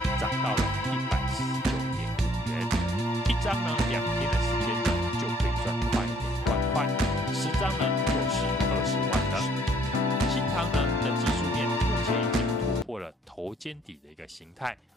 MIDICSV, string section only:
0, 0, Header, 1, 2, 480
1, 0, Start_track
1, 0, Key_signature, 0, "major"
1, 0, Tempo, 534283
1, 44, Time_signature, 4, 2, 24, 8
1, 11518, End_track
2, 0, Start_track
2, 0, Title_t, "String section"
2, 0, Program_c, 0, 48
2, 0, Note_on_c, 0, 64, 81
2, 0, Note_on_c, 0, 72, 67
2, 0, Note_on_c, 0, 79, 66
2, 0, Note_on_c, 0, 83, 80
2, 1930, Note_off_c, 0, 72, 0
2, 1930, Note_off_c, 0, 83, 0
2, 1931, Note_off_c, 0, 64, 0
2, 1932, Note_off_c, 0, 79, 0
2, 1964, Note_on_c, 0, 81, 67
2, 1969, Note_on_c, 0, 65, 79
2, 1970, Note_on_c, 0, 74, 69
2, 1971, Note_on_c, 0, 82, 83
2, 5770, Note_off_c, 0, 81, 0
2, 5773, Note_off_c, 0, 65, 0
2, 5773, Note_off_c, 0, 74, 0
2, 5774, Note_off_c, 0, 82, 0
2, 5814, Note_on_c, 0, 79, 70
2, 5816, Note_on_c, 0, 71, 75
2, 5818, Note_on_c, 0, 83, 85
2, 5819, Note_on_c, 0, 64, 70
2, 7712, Note_off_c, 0, 79, 0
2, 7724, Note_on_c, 0, 81, 76
2, 9618, Note_off_c, 0, 71, 0
2, 9618, Note_off_c, 0, 83, 0
2, 9619, Note_off_c, 0, 64, 0
2, 9657, Note_on_c, 0, 74, 70
2, 9663, Note_on_c, 0, 65, 76
2, 9663, Note_on_c, 0, 82, 90
2, 11518, Note_off_c, 0, 65, 0
2, 11518, Note_off_c, 0, 74, 0
2, 11518, Note_off_c, 0, 81, 0
2, 11518, Note_off_c, 0, 82, 0
2, 11518, End_track
0, 0, End_of_file